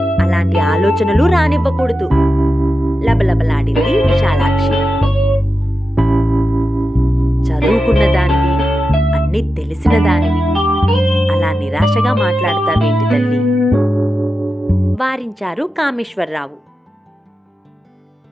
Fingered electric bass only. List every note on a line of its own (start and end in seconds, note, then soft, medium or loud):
0.00 0.15 G2 medium
0.18 1.12 F#2 medium
1.15 2.09 E2 medium
2.11 3.05 C#2 medium
3.08 4.02 A1 medium
4.04 4.99 F#1 medium
5.01 5.96 G1 medium
5.98 6.92 A1 medium
6.95 7.89 B1 medium
7.92 8.86 C#2 medium
8.89 9.83 D2 medium
9.86 10.80 E2 medium
10.82 11.76 F#2 medium
11.80 12.74 G#2 medium
12.76 13.70 A2 medium
13.72 14.66 G#2 medium
14.69 14.97 F#2 medium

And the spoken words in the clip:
అలాంటి ఆలోచనలు రానివ్వకూడదు. లబలబలాడింది విశాలాక్షి. చదువుకున్న దానివి అన్నీ తెలిసిన దానివి. అలా నిరాశగా మాట్లాడతావేంటి తల్లి? వారించారు కామేశ్వరరావు.